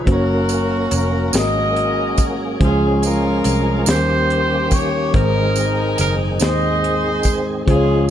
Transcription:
0.05 fingered electric bass F#1, tonewheel organ F#3 A#3 C#4 A4, tine electric piano A#3 C#4 F#4 C5, kick, closed hi-hat
0.11 horn section C#4 F#4 A#4, tonewheel organ A#4, tine electric piano C#5
0.49 closed hi-hat, tambourine
0.91 fingered electric bass F1, closed hi-hat, tambourine
0.96 horn section A#4
1.32 fingered electric bass G#1, tine electric piano G#2 G#3 C#4 F#4 A#4, tonewheel organ F#3 A#3 C#4 G#4, horn section F#4, snare, closed hi-hat, tambourine
1.37 horn section A#4 D#5
1.76 closed hi-hat
2.17 kick, closed hi-hat, tambourine
2.59 fingered electric bass C#2, tonewheel organ F3 G#3 C#4 G#4, tine electric piano F3 G#3 C#4 F4 C5, kick, closed hi-hat
2.64 horn section C#4 F4 G#4
2.68 tine electric piano C#5
3.03 horn section C#4 F4 A#4, closed hi-hat, tambourine
3.44 fingered electric bass C2, closed hi-hat, tambourine
3.86 fingered electric bass D#2, tine electric piano D#3 G3 C#4 D#4 G#4, tonewheel organ D#3 A#3 C#4 G4, horn section G4 C5, snare, closed hi-hat, tambourine
3.95 tine electric piano A#4
4.30 closed hi-hat
4.71 horn section C#5, kick, closed hi-hat, tambourine
5.13 fingered electric bass G#1, tine electric piano G#2 G#3 C4 D#4 C5, tonewheel organ D#3 G#3 A#3 G#4, horn section D#4 A#4, kick, closed hi-hat
5.21 tonewheel organ C4
5.56 closed hi-hat, tambourine
5.98 fingered electric bass F#1, horn section A#4, closed hi-hat, tambourine
6.39 fingered electric bass D#2, tine electric piano G#3 C4 D#4 C5, horn section G#4 C5 D#5, snare, closed hi-hat, tambourine
6.84 closed hi-hat
7.23 kick, closed hi-hat, tambourine
7.66 fingered electric bass C#2, tine electric piano C#3 G#3 C#4 F4 C5, tonewheel organ F3 G#3 C#4 G4, horn section C#4 F4 G#4, kick, closed hi-hat
7.72 tonewheel organ G#4, tine electric piano C#5

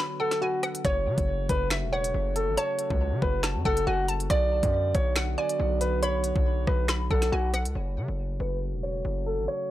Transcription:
Already playing: brass ensemble D3 F#3 B3 F#4
0.00 synth pluck B5
0.20 grand piano A4, synth pluck F#5
0.31 snare, closed hi-hat
0.41 grand piano F#4, synth pluck G#5
0.63 synth pluck F#5, cross-stick, closed hi-hat
0.75 closed hi-hat
0.85 808-style bass F#1, brass ensemble C#3 A3 F#4, synth pluck C#5, grand piano C#5, kick, closed hi-hat
1.06 808-style bass C#3
1.18 808-style bass F#1, kick, closed hi-hat
1.49 808-style bass F#1, grand piano B4, kick, closed hi-hat
1.70 synth pluck E5, finger snap, snare, closed hi-hat
1.82 808-style bass E1
1.92 grand piano C#5, synth pluck F#5
2.04 closed hi-hat
2.14 808-style bass F#1
2.36 grand piano A4, closed hi-hat
2.47 808-style bass G#1
2.57 grand piano C#5, synth pluck A5, closed hi-hat
2.79 closed hi-hat
2.90 808-style bass C#2, kick
3.12 808-style bass C#3
3.22 808-style bass F#1, grand piano B4, kick
3.43 synth pluck A5, finger snap, snare, closed hi-hat
3.55 808-style bass F#2
3.65 808-style bass F#1, grand piano A4, synth pluck F#5, kick
3.77 closed hi-hat
3.87 808-style bass F#1, grand piano F#4, synth pluck G#5
4.08 synth pluck A5, closed hi-hat
4.20 closed hi-hat
4.30 808-style bass B1, brass ensemble D3 F#3 B3 F#4, synth pluck D5, grand piano D5, kick, closed hi-hat
4.63 808-style bass F#2, kick, closed hi-hat
4.95 808-style bass B1, grand piano C#5, kick, closed hi-hat
5.16 synth pluck F#5, finger snap, snare, closed hi-hat
5.38 grand piano D5, synth pluck G#5
5.49 closed hi-hat
5.60 808-style bass B1
5.81 grand piano B4, closed hi-hat
6.03 grand piano C#5, synth pluck B5, closed hi-hat
6.24 closed hi-hat
6.36 808-style bass B1, kick
6.67 808-style bass B1, grand piano B4, kick, cross-stick
6.88 synth pluck B5, finger snap, snare, closed hi-hat
7.10 808-style bass B1, grand piano A4, synth pluck F#5, kick
7.22 snare, closed hi-hat
7.32 808-style bass B1, grand piano F#4, synth pluck G#5
7.54 synth pluck F#5, cross-stick, closed hi-hat
7.65 808-style bass C#2, closed hi-hat
7.75 808-style bass F#1, brass ensemble C#3 F#3 A3 F#4, grand piano C#5
7.97 808-style bass C#3
8.08 808-style bass F#1
8.40 808-style bass F#1, grand piano B4
8.73 808-style bass E1
8.83 grand piano C#5
9.05 808-style bass F#1
9.26 grand piano A4
9.38 808-style bass G#1
9.48 grand piano C#5

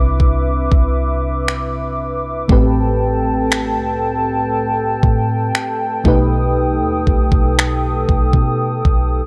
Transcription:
Already playing: 808-style bass C2, fm electric piano C3 C4 D4 E4 B4, analog synth pad B4 E5 D6
0.20 808-style bass C2, kick
0.72 808-style bass C2, kick
1.48 finger snap
2.48 808-style bass A1, fm electric piano A2 A3 C4 G4 B4, analog synth pad A4 G5 A5, kick
3.52 finger snap
3.76 808-style bass C2
5.03 808-style bass A2, kick
5.55 finger snap
6.04 808-style bass B1, fm electric piano B2 A3 D#4 G4 B4, analog synth pad A4 D#6, kick
6.81 808-style bass D#2
7.07 808-style bass B1, kick
7.32 808-style bass B1, kick
7.59 finger snap
8.09 808-style bass B1, kick
8.33 808-style bass B2, kick
8.85 808-style bass B1, kick

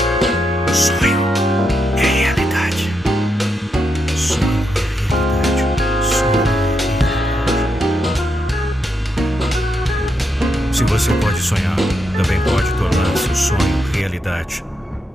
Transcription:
Already playing: tonewheel organ A#1 F4 G#4 C5 C#5
0.21 tonewheel organ A#1 F4 G#4 C#5, snare, ride
0.33 tonewheel organ F2
0.67 hollow-body jazz guitar D#3 G#3 C#4, cross-stick, hi-hat pedal, ride
0.90 ride
1.01 tonewheel organ G2 C#4 F4 A#4, hollow-body jazz guitar F3 A#3 C#4, kick, ride
1.35 tonewheel organ G4, hi-hat pedal, ride
1.58 tonewheel organ G3 A#3 E4
1.69 tonewheel organ C2, kick, ride
1.92 tonewheel organ A#3 E4 G4
2.03 hollow-body jazz guitar E3 A#3 C#4, cross-stick, hi-hat pedal, ride
2.25 ride
2.37 tonewheel organ F2, hollow-body jazz guitar F3 G#3 D#4 G4, kick, ride
2.71 hi-hat pedal, ride
3.05 tonewheel organ G#2, hollow-body jazz guitar F3 G#3 D#4 G4, kick, ride
3.40 cross-stick, hi-hat pedal, ride
3.61 tonewheel organ G#2
3.73 tonewheel organ D#2, hollow-body jazz guitar D#3 A#3 C#4 F#4, kick, ride
3.95 ride
4.08 hi-hat pedal, ride
4.30 snare
4.41 tonewheel organ G#1, hollow-body jazz guitar F#3 C4 D#4, kick, ride
4.76 cross-stick, hi-hat pedal, ride
4.98 ride
5.10 tonewheel organ C#2 G#3 C4 F4, kick, ride
5.43 hollow-body jazz guitar F3 G#3 C4, hi-hat pedal, ride
5.77 tonewheel organ G#1 C4 F4 G#4, kick, ride
6.11 tonewheel organ F4 G#4 C5, cross-stick, hi-hat pedal, ride
6.32 tonewheel organ G#1, hollow-body jazz guitar F#3 A#3 E4 G#4, ride
6.40 tonewheel organ G4
6.45 tonewheel organ F#1 C#4 E4 G#4, kick, ride
6.79 tonewheel organ F#4, hi-hat pedal, ride
7.01 tonewheel organ C#4 E4 G#4, kick, crash
7.13 tonewheel organ A#1
7.46 hollow-body jazz guitar F#3 A#3 E4 G#4, cross-stick, hi-hat pedal, ride
7.80 tonewheel organ F2, hollow-body jazz guitar F3 G#3 D#4 G4, kick, ride
8.03 tonewheel organ D#4, snare
8.15 tonewheel organ D#2 F4, kick, hi-hat pedal, ride
8.49 tonewheel organ C2 G#4, kick, ride
8.83 tonewheel organ G#1, kick, hi-hat pedal, ride
9.05 ride
9.17 tonewheel organ C2, hollow-body jazz guitar F#3 A#3 D#4, kick, ride
9.39 tonewheel organ D#4, snare
9.51 tonewheel organ A#1 F#4, kick, hi-hat pedal, ride
9.73 ride
9.85 tonewheel organ B1 G#4, kick, ride
10.08 ride
10.20 tonewheel organ C#2, kick, hi-hat pedal, ride
10.41 hollow-body jazz guitar A#3 C#4 G#4 C5, ride
10.54 tonewheel organ A#1, kick, ride
10.78 tonewheel organ D#4
10.87 tonewheel organ C#2, kick, hi-hat pedal, ride
10.92 tonewheel organ F4
11.09 hollow-body jazz guitar A#3 C#4 G#4 C5, ride
11.21 tonewheel organ F2, kick, ride
11.26 tonewheel organ G#4
11.56 tonewheel organ G2, kick, hi-hat pedal, ride
11.77 hollow-body jazz guitar E3 A3 C#4, snare, ride
11.90 tonewheel organ F#2, kick, ride
12.14 tonewheel organ A4
12.24 tonewheel organ C#2, kick, hi-hat pedal, ride
12.28 tonewheel organ G#4
12.45 tonewheel organ F4, snare
12.58 tonewheel organ B1, kick, ride
12.62 tonewheel organ F#4
12.81 tonewheel organ A3
12.91 tonewheel organ D#2, hollow-body jazz guitar D#3 A3 C#4, kick, hi-hat pedal, ride
12.96 tonewheel organ C#4
13.03 snare
13.14 tonewheel organ D#2 F#4, snare
13.26 tonewheel organ C#2 F4, kick, ride
13.50 tonewheel organ G#4
13.58 tonewheel organ C2, hollow-body jazz guitar F3 C4 D#4, kick, hi-hat pedal, ride
13.94 tonewheel organ A#1, kick, ride

